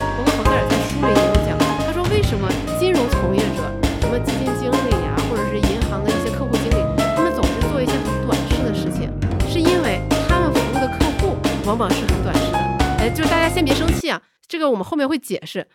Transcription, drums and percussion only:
0.00 ride medium
0.27 snare loud
0.27 clap loud
0.27 ride medium
0.45 kick medium
0.45 ride medium
0.71 snare medium
0.71 clap loud
0.71 ride medium
0.90 ride medium
1.16 snare loud
1.16 clap loud
1.16 ride medium
1.34 kick loud
1.34 ride medium
1.60 snare loud
1.60 clap loud
1.60 ride medium
1.79 snare medium
2.05 clap loud
2.05 mid tom loud
2.14 floor tom medium
2.23 kick medium
2.23 crash medium
2.49 snare medium
2.49 closed hi-hat medium
2.67 closed hi-hat medium
2.94 snare medium
2.94 closed hi-hat medium
3.12 kick medium
3.12 closed hi-hat medium
3.38 snare medium
3.38 closed hi-hat medium
3.56 closed hi-hat medium
3.83 kick medium
3.83 snare loud
3.83 closed hi-hat medium
4.02 kick medium
4.02 closed hi-hat medium
4.27 snare medium
4.27 closed hi-hat medium
4.46 closed hi-hat medium
4.72 snare loud
4.72 closed hi-hat medium
4.91 kick loud
4.91 closed hi-hat medium
5.17 snare medium
5.17 closed hi-hat medium
5.36 closed hi-hat medium
5.63 kick medium
5.63 snare loud
5.63 closed hi-hat medium
5.82 kick medium
5.82 closed hi-hat medium
6.08 snare medium
6.08 closed hi-hat medium
6.26 closed hi-hat medium
6.53 snare loud
6.53 closed hi-hat medium
6.71 kick loud
6.71 closed hi-hat medium
6.98 snare medium
6.98 closed hi-hat medium
7.16 closed hi-hat medium
7.43 kick medium
7.43 snare medium
7.43 closed hi-hat medium
7.61 kick medium
7.61 closed hi-hat medium
7.87 snare medium
7.87 closed hi-hat medium
8.05 closed hi-hat medium
8.32 snare loud
8.32 closed hi-hat medium
8.51 kick loud
8.51 snare medium
8.77 high tom medium
8.86 high tom medium
8.96 mid tom medium
9.22 floor tom medium
9.31 floor tom medium
9.40 kick medium
9.40 closed hi-hat medium
9.65 snare loud
9.65 clap medium
9.65 closed hi-hat medium
9.84 closed hi-hat medium
10.11 snare loud
10.11 clap loud
10.11 closed hi-hat medium
10.29 kick loud
10.29 closed hi-hat medium
10.55 snare loud
10.55 clap medium
10.55 closed hi-hat medium
10.73 closed hi-hat medium
11.01 kick medium
11.01 snare loud
11.01 clap medium
11.01 closed hi-hat medium
11.19 kick medium
11.19 closed hi-hat medium
11.45 snare medium
11.45 clap medium
11.45 closed hi-hat medium
11.64 closed hi-hat medium
11.90 snare loud
11.90 clap medium
11.90 closed hi-hat medium
12.08 kick loud
12.08 closed hi-hat medium
12.35 snare loud
12.35 clap loud
12.35 closed hi-hat medium
12.53 closed hi-hat medium
12.80 kick medium
12.80 snare loud
12.80 clap medium
12.80 closed hi-hat medium
12.98 kick medium
12.98 closed hi-hat medium
13.23 snare loud
13.23 clap medium
13.23 closed hi-hat medium
13.43 closed hi-hat medium
13.70 snare loud
13.70 clap medium
13.70 closed hi-hat medium
13.88 kick loud
13.88 closed hi-hat medium

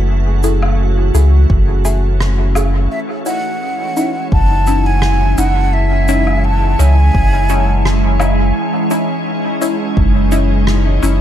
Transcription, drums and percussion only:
0.43 shaker medium
0.62 low woodblock medium
1.15 shaker medium
1.50 kick loud
1.85 shaker medium
2.21 cross-stick medium
2.55 low woodblock medium
2.55 shaker medium
3.26 shaker medium
3.97 shaker medium
4.32 kick loud
4.67 shaker medium
5.02 cross-stick medium
5.38 shaker medium
6.08 shaker medium
6.27 low woodblock medium
6.80 shaker medium
7.14 kick loud
7.49 shaker medium
7.86 cross-stick medium
8.20 low woodblock medium
8.20 shaker medium
8.90 shaker medium
9.62 shaker medium
9.97 kick loud
10.32 shaker medium
10.67 cross-stick medium
11.03 shaker medium

